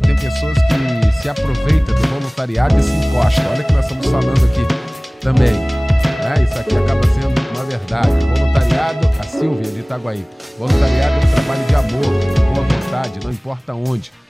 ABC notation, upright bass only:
X:1
M:4/4
L:1/16
Q:"Swing 16ths" 1/4=90
K:C#m
V:1 name="Upright bass" clef=bass
C,,4 z4 F,,,3 B,,, z3 B,,, | C,,4 z4 B,,,3 D,, z3 B,,, | C,,4 z4 F,,,3 B,,, z3 B,,, | C,,4 z12 |
C,,4 z4 F,,,3 B,,, z3 B,,, |]